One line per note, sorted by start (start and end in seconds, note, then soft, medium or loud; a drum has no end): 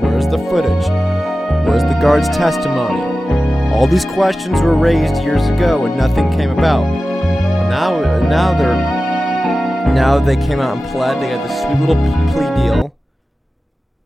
0.01 0.35 D#2 loud
0.01 1.10 F#3 medium
0.01 0.40 F#3 medium
0.01 1.11 A#3 medium
0.01 1.62 C#4 medium
0.01 0.40 C#4 medium
0.01 1.11 C#4 medium
0.01 1.11 D#4 medium
0.01 0.40 F4 medium
0.01 0.41 G#4 medium
0.01 1.11 G#4 medium
0.01 1.62 A#4 medium
0.01 1.62 F#5 medium
0.46 0.89 C#5 medium
0.67 0.81 F2 medium
0.67 muted clean electric guitar stroke soft
0.84 1.18 F#2 medium
0.84 1.70 D#5 medium
0.84 muted clean electric guitar stroke soft
1.07 muted clean electric guitar stroke soft
1.24 1.42 F#3 medium
1.24 1.43 C#4 medium
1.24 1.43 F4 soft
1.24 1.43 A#4 medium
1.48 1.64 D#2 medium
1.48 1.62 F#3 soft
1.48 1.62 C#4 medium
1.48 1.62 F4 medium
1.48 1.61 G#4 medium
1.64 2.00 F#3 medium
1.64 1.88 B3 medium
1.64 2.00 B3 medium
1.64 1.89 C#4 medium
1.64 2.00 C#4 medium
1.64 2.00 D#4 medium
1.64 3.26 F#4 medium
1.64 1.89 F#4 medium
1.64 1.89 A#4 medium
1.64 2.01 A#4 medium
1.64 3.26 D#5 medium
1.64 3.26 A#5 medium
1.68 2.34 D#2 medium
1.68 2.35 F5 loud
2.06 2.61 F#3 medium
2.06 2.61 B3 medium
2.06 2.62 C#4 medium
2.06 2.62 D#4 medium
2.06 2.62 A#4 medium
2.06 muted clean electric guitar stroke soft
2.29 2.44 B3 soft
2.29 2.44 C#4 soft
2.29 2.43 F#4 medium
2.29 2.43 A#4 medium
2.29 2.93 D#5 loud
2.70 muted clean electric guitar stroke soft
2.88 3.17 F#3 medium
2.88 3.12 B3 medium
2.88 3.18 B3 medium
2.88 3.12 C#4 medium
2.88 3.18 C#4 medium
2.88 3.18 D#4 medium
2.88 3.12 F#4 medium
2.88 3.11 A#4 medium
2.88 3.19 A#4 medium
2.88 3.72 B4 medium
3.12 muted clean electric guitar stroke soft
3.28 3.97 C#2 medium
3.28 3.67 F3 medium
3.28 4.38 F3 medium
3.28 3.67 B3 medium
3.28 4.38 B3 medium
3.28 4.39 C#4 medium
3.28 3.68 D#4 medium
3.28 4.39 D#4 medium
3.28 4.50 F4 medium
3.28 3.68 G#4 medium
3.28 4.39 G#4 medium
3.28 4.50 D#5 medium
3.28 4.50 G#5 medium
3.93 muted clean electric guitar stroke soft
4.11 muted clean electric guitar stroke soft
4.35 muted clean electric guitar stroke soft
4.51 5.20 F#1 medium
4.51 5.20 F#3 medium
4.51 4.70 F#3 medium
4.51 5.21 A#3 medium
4.51 4.71 A#3 medium
4.51 5.21 C#4 medium
4.51 6.53 D#4 medium
4.51 5.21 D#4 medium
4.51 4.71 D#4 medium
4.51 5.21 G#4 medium
4.51 4.71 A#4 medium
4.51 6.53 C#5 medium
4.51 6.53 F#5 medium
4.75 4.90 F#3 soft
4.75 4.89 A#3 soft
4.75 4.89 D#4 medium
4.75 4.89 G#4 medium
4.94 5.17 F#3 medium
4.94 5.17 A#3 medium
4.94 5.17 D#4 medium
4.94 5.17 G#4 medium
5.34 5.68 G#1 medium
5.34 5.89 F#3 medium
5.34 5.90 A#3 medium
5.34 5.90 C#4 medium
5.34 5.90 D#4 medium
5.34 5.90 G#4 medium
5.34 muted clean electric guitar stroke soft
5.58 5.72 F#3 soft
5.58 5.72 A#3 soft
5.58 5.72 D#4 soft
5.58 5.72 G#4 soft
5.77 muted clean electric guitar stroke soft
5.99 6.14 A#1 medium
5.99 muted clean electric guitar stroke soft
6.16 6.51 E2 medium
6.16 6.39 F#3 medium
6.16 6.45 F#3 medium
6.16 6.39 A#3 medium
6.16 6.45 A#3 medium
6.16 6.46 C#4 medium
6.16 6.40 D#4 medium
6.16 6.46 D#4 medium
6.16 6.39 G#4 medium
6.16 6.46 G#4 medium
6.41 muted clean electric guitar stroke soft
6.56 6.92 D#2 loud
6.56 7.66 F#3 medium
6.56 6.96 F#3 medium
6.56 7.66 A#3 medium
6.56 6.96 C#4 medium
6.56 7.66 C#4 medium
6.56 8.18 F4 medium
6.56 6.96 F4 medium
6.56 7.67 F4 medium
6.56 7.67 G#4 medium
6.56 6.97 G#4 medium
6.56 8.18 C#5 medium
6.56 8.17 G#5 medium
7.01 7.38 C#5 medium
7.21 7.37 F2 medium
7.21 muted clean electric guitar stroke soft
7.38 7.73 F#2 medium
7.38 muted clean electric guitar stroke soft
7.43 8.28 D#5 medium
7.62 muted clean electric guitar stroke soft
7.80 7.98 F#3 medium
7.80 7.99 C#4 medium
7.80 7.99 F4 medium
7.80 7.99 A#4 medium
8.04 8.19 D#2 medium
8.04 8.18 F#3 soft
8.04 8.18 C#4 medium
8.04 8.18 F4 medium
8.04 8.17 G#4 medium
8.20 8.89 D#2 loud
8.20 8.55 F#3 medium
8.20 8.44 B3 medium
8.20 8.56 B3 medium
8.20 8.44 C#4 medium
8.20 8.56 C#4 medium
8.20 8.56 D#4 medium
8.20 9.82 F#4 medium
8.20 8.45 F#4 medium
8.20 8.45 A#4 medium
8.20 8.56 A#4 medium
8.20 9.82 D#5 medium
8.20 9.82 A#5 medium
8.26 8.92 F5 loud
8.61 9.17 F#3 medium
8.61 9.18 B3 medium
8.61 9.18 C#4 medium
8.61 9.18 D#4 medium
8.61 9.18 C#5 medium
8.61 muted clean electric guitar stroke soft
8.85 9.00 B3 soft
8.85 9.00 C#4 soft
8.85 8.99 F#4 medium
8.85 8.99 A#4 medium
8.91 9.50 F#5 loud
9.02 muted clean electric guitar stroke soft
9.26 muted clean electric guitar stroke soft
9.43 9.73 F#3 medium
9.43 9.67 B3 medium
9.43 9.74 B3 medium
9.43 9.67 C#4 medium
9.43 9.74 C#4 medium
9.43 9.74 D#4 medium
9.43 9.67 F#4 medium
9.43 9.67 A#4 medium
9.43 9.74 A#4 medium
9.48 10.29 F5 medium
9.68 muted clean electric guitar stroke soft
9.84 10.53 C#2 medium
9.84 10.94 F3 medium
9.84 10.23 G#3 medium
9.84 12.82 B3 medium
9.84 10.94 B3 medium
9.84 10.95 C#4 medium
9.84 10.24 D#4 medium
9.84 10.95 D#4 medium
9.84 10.24 F4 medium
9.84 12.82 G#4 medium
9.84 10.95 G#4 medium
9.84 10.24 B4 medium
9.84 12.82 F5 medium
10.49 muted clean electric guitar stroke soft
10.68 muted clean electric guitar stroke soft
10.91 muted clean electric guitar stroke soft
11.08 11.26 G#3 medium
11.08 11.27 D#4 medium
11.08 11.27 F4 medium
11.08 11.27 C#5 medium
11.32 11.46 G#3 soft
11.32 11.46 D#4 soft
11.32 11.45 F4 soft
11.32 11.45 B4 medium
11.49 11.72 G#3 medium
11.49 11.73 D#4 medium
11.49 11.73 F4 medium
11.49 11.73 B4 medium
11.74 11.88 C#3 medium
11.89 12.10 C#2 medium
11.89 12.45 F3 medium
11.89 12.45 B3 medium
11.89 12.45 C#4 medium
11.89 12.46 D#4 medium
11.89 12.46 G#4 medium
11.89 muted clean electric guitar stroke soft
12.14 12.29 D#2 medium
12.14 12.28 G#3 soft
12.14 12.28 D#4 soft
12.14 12.27 F4 soft
12.14 12.27 B4 medium
12.31 12.78 C#4 medium
12.31 muted clean electric guitar stroke soft
12.55 12.70 B1 medium
12.55 muted clean electric guitar stroke soft
12.72 12.82 G#1 medium
12.72 12.82 F3 medium
12.72 12.82 G#3 medium
12.72 12.82 B3 medium
12.72 12.82 C#4 medium
12.72 12.82 D#4 medium
12.72 12.82 F4 medium
12.72 12.82 G#4 medium
12.72 12.82 B4 medium
12.76 12.82 D#4 loud